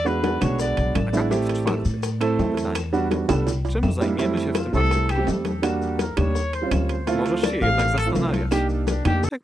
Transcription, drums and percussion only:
0.05 high bongo, high conga, maracas
0.24 high bongo, high conga, high timbale, maracas
0.41 high conga, low conga, high timbale, claves, maracas
0.59 high bongo, high conga, maracas
0.77 high bongo, high conga, high timbale, maracas
0.95 high bongo, low bongo, high conga, high timbale, low timbale, claves, maracas
1.13 high bongo, high conga, maracas
1.31 high bongo, high conga, maracas
1.49 high bongo, high conga, high timbale, maracas
1.67 high bongo, high conga, high timbale, claves, maracas
1.85 high conga, maracas
2.03 high bongo, high conga, high timbale, maracas
2.21 high bongo, high conga, high timbale, claves, maracas
2.39 high bongo, low bongo, high conga, low timbale, maracas
2.57 high bongo, high timbale, maracas
2.75 high bongo, high conga, high timbale, claves, maracas
2.93 high bongo, high conga, maracas
3.11 high bongo, high conga, high timbale, maracas
3.29 high bongo, high conga, low conga, high timbale, claves, maracas
3.47 high conga, low conga, high timbale, maracas
3.65 high conga, high timbale, maracas
3.83 high conga, low timbale, claves, maracas
4.01 low bongo, low timbale, maracas
4.19 high bongo, high conga, high timbale, maracas
4.37 high bongo, high conga, high timbale, maracas
4.55 high bongo, high conga, high timbale, claves, maracas
4.74 maracas
4.91 high bongo, high conga, high timbale, maracas
5.09 high bongo, high conga, high timbale, claves, maracas
5.27 high bongo, low bongo, high conga, low timbale, maracas
5.45 high bongo, high conga, high timbale, maracas
5.63 high bongo, high conga, high timbale, claves, maracas
5.81 high bongo, high conga, maracas
5.99 high bongo, high conga, high timbale, maracas
6.17 high conga, low conga, high timbale, claves, maracas
6.35 high bongo, maracas
6.53 high bongo, high conga, high timbale, maracas
6.71 high bongo, low bongo, high conga, high timbale, low timbale, claves, maracas
6.89 high bongo, high timbale, maracas
7.07 high bongo, high conga, high timbale, maracas
7.25 high bongo, high conga, high timbale, maracas
7.43 high bongo, high conga, high timbale, claves, maracas
7.62 maracas
7.79 high bongo, high conga, high timbale, maracas
7.97 high bongo, high conga, high timbale, claves, maracas
8.15 high bongo, low bongo, high conga, low timbale, maracas
8.33 high bongo, high conga, high timbale, maracas
8.51 high bongo, high conga, high timbale, claves, maracas
8.69 high bongo, high conga, maracas
8.87 high bongo, high conga, high timbale, maracas
9.05 high conga, low conga, high timbale, claves, maracas
9.23 high bongo, high conga, low conga, maracas

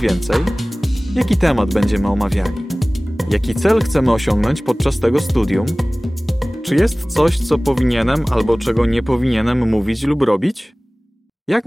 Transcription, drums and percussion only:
0.08 open hi-hat, muted conga, high conga, low conga
0.22 closed hi-hat, shaker
0.34 kick, clap, closed hi-hat, mid tom, shaker
0.46 cross-stick, closed hi-hat, high conga, shaker
0.57 mid tom, open hi-hat, muted conga, high conga
0.72 closed hi-hat, shaker
0.83 kick, closed hi-hat, crash, shaker
0.95 closed hi-hat, muted conga, shaker
1.21 cross-stick, low conga, shaker
1.33 kick, closed hi-hat, muted conga, shaker
1.46 high conga, shaker
1.58 high conga
1.71 closed hi-hat, muted conga, shaker
1.83 kick, cross-stick, closed hi-hat, high conga, shaker
1.96 shaker
2.06 muted conga, high conga
2.21 shaker
2.32 kick, closed hi-hat, low conga, shaker
2.45 cross-stick, closed hi-hat, high conga, shaker
2.57 muted conga
2.70 closed hi-hat, low conga, shaker
2.82 kick, closed hi-hat, shaker
2.95 closed hi-hat, muted conga, shaker
3.19 cross-stick, low conga, shaker
3.31 kick, closed hi-hat, muted conga, shaker
3.44 high conga, shaker
3.55 high conga
3.69 closed hi-hat, muted conga, shaker
3.80 kick, cross-stick, closed hi-hat, high conga, shaker
3.94 shaker
4.05 muted conga, high conga, low conga
4.19 shaker
4.30 kick, closed hi-hat, shaker
4.44 cross-stick, closed hi-hat, high conga, shaker
4.56 muted conga
4.68 closed hi-hat, shaker
4.80 kick, closed hi-hat, shaker
4.93 closed hi-hat, muted conga, shaker
5.17 cross-stick, low conga, shaker
5.29 kick, closed hi-hat, muted conga, shaker
5.43 high conga, shaker
5.54 high conga
5.67 closed hi-hat, muted conga, shaker
5.79 kick, cross-stick, closed hi-hat, high conga, shaker
5.93 shaker
6.04 muted conga, high conga
6.17 shaker
6.29 kick, closed hi-hat, low conga, shaker
6.42 cross-stick, closed hi-hat, high conga, shaker
6.54 muted conga
6.67 closed hi-hat, low conga, shaker
6.78 kick, closed hi-hat, shaker
6.92 closed hi-hat, muted conga, shaker
7.16 cross-stick, closed hi-hat, low conga, shaker
7.27 kick, closed hi-hat, muted conga, shaker
7.40 closed hi-hat, high conga, shaker
7.52 high conga
7.65 closed hi-hat, muted conga, shaker
7.77 kick, cross-stick, closed hi-hat, high conga, shaker
7.91 shaker
8.02 muted conga, high conga, low conga
8.16 closed hi-hat, shaker
8.27 kick, closed hi-hat, shaker
8.40 cross-stick, closed hi-hat, high conga, shaker
8.52 muted conga
8.65 closed hi-hat, shaker
8.77 kick

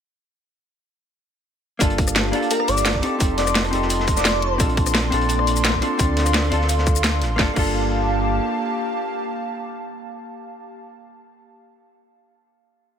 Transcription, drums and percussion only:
1.80 kick, closed hi-hat, shaker
1.90 closed hi-hat
1.98 kick, closed hi-hat
2.08 cross-stick, shaker
2.16 snare, closed hi-hat
2.25 cross-stick
2.33 closed hi-hat
2.43 closed hi-hat
2.51 closed hi-hat, shaker
2.60 cross-stick
2.68 closed hi-hat, shaker
2.77 closed hi-hat, shaker
2.85 snare, closed hi-hat, shaker
2.95 kick
3.02 closed hi-hat
3.20 kick, closed hi-hat, shaker
3.38 snare, closed hi-hat
3.47 cross-stick, closed hi-hat, shaker
3.55 snare, closed hi-hat
3.64 cross-stick, closed hi-hat
3.73 closed hi-hat
3.82 snare
3.90 closed hi-hat, shaker
4.00 snare
4.08 kick, closed hi-hat, shaker
4.17 snare, shaker
4.25 snare, closed hi-hat, shaker
4.42 closed hi-hat
4.60 kick, closed hi-hat, shaker
4.69 closed hi-hat
4.77 kick, closed hi-hat
4.86 cross-stick, shaker
4.94 snare, closed hi-hat
5.04 cross-stick
5.12 closed hi-hat
5.21 closed hi-hat
5.29 closed hi-hat, shaker
5.39 cross-stick
5.47 closed hi-hat, shaker
5.56 closed hi-hat, shaker
5.65 snare, closed hi-hat, shaker
5.74 kick
5.82 closed hi-hat
5.99 kick, closed hi-hat, shaker
6.17 snare, closed hi-hat
6.26 cross-stick, closed hi-hat, shaker
6.33 snare, closed hi-hat
6.44 cross-stick, closed hi-hat
6.52 closed hi-hat
6.61 snare
6.69 closed hi-hat, shaker
6.78 snare
6.87 kick, closed hi-hat, shaker
6.96 shaker
7.04 snare, closed hi-hat, shaker
7.22 snare, closed hi-hat
7.39 kick, snare
7.56 kick, crash

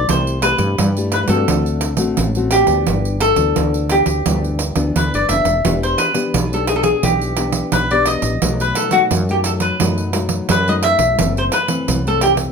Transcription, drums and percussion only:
0.09 pandeiro
0.27 pandeiro
0.42 pandeiro
0.58 pandeiro
0.78 pandeiro
0.97 pandeiro
1.12 pandeiro
1.28 pandeiro
1.48 pandeiro
1.66 pandeiro
1.81 pandeiro
1.97 pandeiro
2.17 pandeiro
2.35 pandeiro
2.51 pandeiro
2.67 pandeiro
2.87 pandeiro
3.05 pandeiro
3.20 pandeiro
3.36 pandeiro
3.56 pandeiro
3.74 pandeiro
3.90 pandeiro
4.06 pandeiro
4.26 pandeiro
4.44 pandeiro
4.59 pandeiro
4.76 pandeiro
4.96 pandeiro
5.14 pandeiro
5.29 pandeiro
5.45 pandeiro
5.65 pandeiro
5.83 pandeiro
5.98 pandeiro
6.14 pandeiro
6.34 pandeiro
6.53 pandeiro
6.67 pandeiro
6.84 pandeiro
7.03 pandeiro
7.21 pandeiro
7.37 pandeiro
7.52 pandeiro
7.72 pandeiro
7.91 pandeiro
8.06 pandeiro
8.22 pandeiro
8.42 pandeiro
8.60 pandeiro
8.75 pandeiro
8.91 pandeiro
9.11 pandeiro
9.29 pandeiro
9.44 pandeiro
9.60 pandeiro
9.80 pandeiro
9.98 pandeiro
10.13 pandeiro
10.29 pandeiro
10.49 pandeiro
10.68 pandeiro
10.83 pandeiro
10.99 pandeiro
11.19 pandeiro
11.37 pandeiro
11.52 pandeiro
11.68 pandeiro
11.88 pandeiro
12.07 pandeiro
12.21 pandeiro
12.37 pandeiro

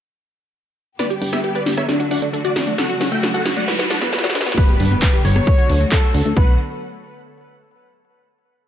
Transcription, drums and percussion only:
0.99 snare, closed hi-hat
1.10 closed hi-hat
1.22 open hi-hat
1.33 cross-stick, snare, closed hi-hat
1.44 closed hi-hat
1.55 closed hi-hat
1.66 snare, open hi-hat
1.78 cross-stick, closed hi-hat
1.89 snare, closed hi-hat
2.00 closed hi-hat
2.11 open hi-hat
2.22 closed hi-hat
2.34 closed hi-hat
2.45 closed hi-hat
2.56 snare, open hi-hat
2.67 closed hi-hat
2.78 snare, closed hi-hat
2.90 closed hi-hat
3.01 snare, open hi-hat
3.12 closed hi-hat
3.23 snare, closed hi-hat
3.34 closed hi-hat
3.46 snare, open hi-hat
3.57 closed hi-hat
3.68 snare, closed hi-hat
3.79 snare, closed hi-hat
3.90 snare, open hi-hat
4.02 snare, closed hi-hat
4.13 snare, closed hi-hat
4.18 snare
4.24 snare, closed hi-hat
4.30 snare
4.35 snare, open hi-hat
4.41 snare
4.46 snare, closed hi-hat
4.52 snare
4.58 kick, closed hi-hat
4.69 closed hi-hat
4.80 open hi-hat
4.91 closed hi-hat
5.02 kick, clap, closed hi-hat
5.14 closed hi-hat
5.25 cross-stick, open hi-hat
5.36 cross-stick, closed hi-hat
5.47 kick, closed hi-hat
5.58 closed hi-hat
5.70 open hi-hat
5.81 closed hi-hat
5.92 kick, clap, closed hi-hat
6.03 closed hi-hat
6.14 open hi-hat
6.26 closed hi-hat
6.37 kick

